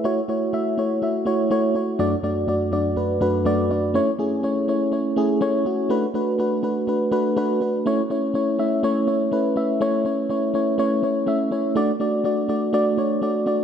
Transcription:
X:1
M:4/4
L:1/8
Q:1/4=123
K:A
V:1 name="FM electric piano"
[A,EFc] [A,EFc] [A,EFe] [A,EFc] [A,EFe] [A,EFc] [A,EFc] [A,EFc] | [F,,A,DFd] [F,,A,DFd] [F,,A,DFd] [F,,A,DFd] [F,,A,DFB] [F,,A,DFB] [F,,A,DFd] [F,,A,DFd] | [A,CEc] [A,CEG] [A,CEc] [A,CEc] [A,CEc] [A,CEG] [A,CEc] [A,CEF] | [A,DFB] [A,DFB] [A,DFB] [A,DFB] [A,DFB] [A,DFB] [A,DFB] [A,DFB] |
[A,CEc] [A,CEc] [A,CEc] [A,CEe] [A,CEc] [A,CEc] [A,CEB] [A,CEe] | [A,CEc] [A,CEc] [A,CEc] [A,CEc] [A,CEc] [A,CEc] [A,CEe] [A,CEc] | [A,DFd] [A,DFd] [A,DFd] [A,DFd] [A,DFd] [A,DFc] [A,DFd] [A,DFd] |]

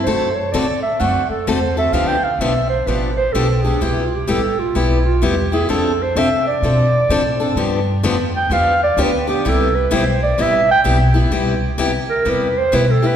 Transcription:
X:1
M:4/4
L:1/8
Q:"Swing" 1/4=128
K:C
V:1 name="Clarinet"
c _d =d e ^f A c e | (3f g f e c B c A _A | (3G F G A F E F G _A | A c e d4- d |
z3 g f d B G | A B c d e g z2 | z3 _B =B c (3B A B |]
V:2 name="Steel-string acoustic guitar"
[D,A,C^FA] z [D,A,CFA] z [D,A,CFA] z [D,A,CFA] [CFA] | [D,F,B,DG] z [D,F,B,DG] z [D,F,B,DG] z [D,F,B,DG] [B,DG] | [C,G,B,EG] z [C,G,B,EG] z [C,G,B,EG] z [C,G,B,EG] [B,EG] | [F,CDA] z [F,CDA] z [F,CDA] z [F,CDA] [CDA] |
[D,F,B,DG] z [D,F,B,DG] z [D,F,B,DG] z [D,F,B,DG] [B,DG] | [C,G,B,EG] z [C,G,B,EG] z [C,G,B,EG] z [C,G,B,EG] [B,EG] | [C,G,B,EG] z [C,G,B,EG] z [C,G,B,EG] z [C,G,B,EG] [B,EG] |]
V:3 name="Upright bass" clef=bass
^F,,2 A,,2 F,, z E,,2 | D,,2 B,,,2 A,,,2 B,,,2 | C,,2 A,,,2 B,,,2 E,,2 | F,,2 C,2 B,,2 A,,2 |
G,,2 F,,2 E,,2 D,,2 | C,,2 B,,,2 A,,,2 B,,,2 | C,,2 D,,2 E,,2 B,,2 |]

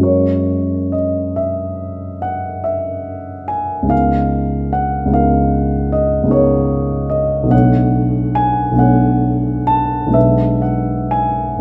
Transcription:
X:1
M:9/8
L:1/8
Q:3/8=47
K:F#mix
V:1 name="Grand piano"
c2 d e2 f e2 g | ^e2 f e2 d c2 d | f2 g f2 =a e f g |]
V:2 name="Grand piano"
[F,,G,CFA]8- [F,,G,CFA] | [C,,G,B,DA]3 [C,,G,B,DA]3 [C,,G,B,DA]3 | [B,,,=A,B,=Dc]3 [B,,,A,B,Dc]3 [B,,,G,B,DB]3 |]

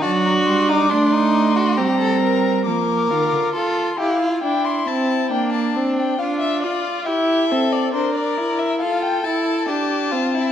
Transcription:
X:1
M:4/4
L:1/16
Q:1/4=69
K:Gm
V:1 name="Violin"
a b c' d' c'4 b4 d'4 | [K:F] c'2 f2 g c' a2 g a2 g f e d2 | e3 d c d2 e f g a2 a4 |]
V:2 name="Violin"
^F3 E D E2 F G A B2 B4 | [K:F] A2 G F E4 D4 F4 | G2 A2 B4 A4 G2 F E |]
V:3 name="Viola"
D8 C4 B,2 F2 | [K:F] F2 E2 D2 C2 B,2 C2 D2 F2 | E2 C2 D2 E2 F2 E2 D2 C2 |]
V:4 name="Cello" clef=bass
^F,2 G,2 A,4 G,4 =F,2 E, D, | [K:F] z16 | z16 |]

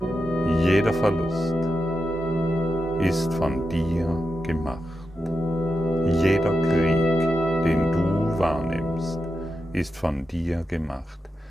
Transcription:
X:1
M:4/4
L:1/8
Q:1/4=47
K:Em
V:1 name="Cornet"
^d2 e4 z2 | e8 |]
V:2 name="French horn section"
G2 G4- G z | G8 |]
V:3 name="Trombone section"
B,2 B,4- B, z | B,8 |]
V:4 name="Euphonium" clef=bass
E,2 E,4- E, z | E,8 |]
V:5 name="Tuba" clef=bass
E,,6- E,, z | E,,8 |]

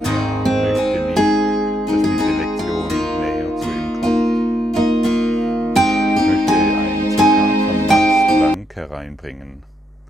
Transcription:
X:1
M:4/4
L:1/16
Q:"Swing" 1/4=84
K:Ab
V:1 name="Steel-string acoustic guitar"
z2 C4 A4- A A3 F2- | F8- F2 e6 | g4 a4 a4 g4 |]
V:2 name="String section"
z16 | z16 | [A,Ec]16 |]
V:3 name="Steel-string acoustic guitar"
[A,,E,A,CEA]4 [A,CEA]2 [A,CEA]4 [A,CEA]2 [A,CEA]4 | [E,B,EF]4 [E,B,EF]2 [B,EF]4 [B,EF]2 [E,B,EF]4 | [A,CEG]2 [CEG]2 [A,CE]4 [A,CE]4 [A,CEG]2 [CEG]2 |]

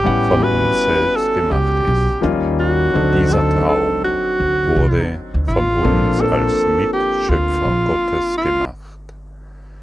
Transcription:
X:1
M:4/4
L:1/16
Q:"Swing 16ths" 1/4=83
K:Dphr
V:1 name="Tenor saxophone"
G2 =B4 A2 G4 z2 _G2- | _G2 A2 A2 ^F6 z2 =F2- | F2 A4 G2 F6 F2 |]
V:2 name="Grand piano"
[G,=B,^C=E^f]2 [G,B,CE^F]6- [G,B,CEF] z3 [=F,G,_B,_D_E=F]4 | [^F,CDEA]2 [F,CDEA]6- [F,CDEA] z6 z | [F,B,CDA]2 [F,B,CDA]6- [F,B,CDA] z6 z |]
V:3 name="Upright bass" clef=bass
A,,,4 z4 ^C,,2 =B,,, z E,,4 | D,,4 z4 D,,2 C,, z2 D,, A,,,2 | B,,,4 z4 D,,2 B,,, z4 z |]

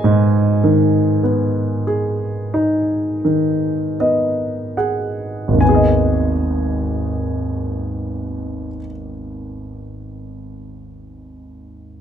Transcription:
X:1
M:4/4
L:1/8
Q:1/4=38
K:G#m
V:1 name="Grand piano"
g6- g z | g8 |]
V:2 name="Grand piano"
[G,,D,B,G] D, B, G D D, [B,d] [Gf] | [G,,,D,,D,B,Gd]8 |]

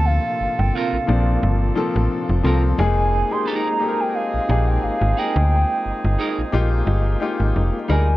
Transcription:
X:1
M:4/4
L:1/16
Q:"Swing 16ths" 1/4=88
K:Fdor
V:1 name="Soft synth lead"
f3 g f6 z6 | a3 c' b3 g f3 g f2 g2- | g6 z8 a2 |]
V:2 name="Clean electric guitar"
z4 [CFB]2 z8 [CFB] z | z4 [EAB]2 z8 [EAB] z | z4 [EAB]2 z8 [EAB] z |]
V:3 name="Horn section"
[DF=A]12- [DFA]2 z2 | [CEA]16- | [CEA]12- [CEA]2 z2 |]
V:4 name="Upright piano"
z6 [F,B,CD]3 z [F,B,C=A]3 z [F,B,CA]2 | [A,B,EA]2 z [B,EGA]2 z [B,EG=AB]3 z [B,EG_A]6 | z6 [B,EFG]3 z [B,EFG]3 z [G,B,EB]2 |]
V:5 name="Tonewheel organ"
F16- | F16- | F16 |]
V:6 name="Tonewheel organ"
[B,,C,B,]16 | [A,B,E]16- | [A,B,E]16 |]
V:7 name="FM bass" clef=bass
D,, z G,,, G,,, z B,,, B,,,2 G,,,2 z =A,,, z F,,, C,,2 | F,,,3 z6 B,,, B,,,2 A,,, A,,, z D,,- | D,, z G,,, G,,, z B,,, B,,,2 G,,,2 z A,,, F,,, z D,,2 |]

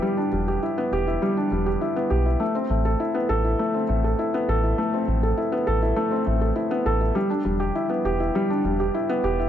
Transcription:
X:1
M:4/4
L:1/16
Q:1/4=101
K:Ephr
V:1 name="Felt piano"
G, D G, G E B, G E G, D G, G E B, G E | A, C A, A E B, A E A, C A, A E B, A E | A, C A, A E B, A E A, C A, A E B, A E | G, D G, G E B, G E G, D G, G E B, G E |]
V:2 name="Analog synth bass" clef=bass
z2 E,,,2 z2 E,,,2 z2 E,,,2 z2 B,,,2 | z2 A,,,2 z2 A,,,2 z2 A,,,2 z2 A,,,2 | z2 A,,,2 z2 A,,,2 z2 A,,,2 z2 A,,,2 | z2 E,,,2 z2 E,,,2 z2 E,,,2 z2 E,,,2 |]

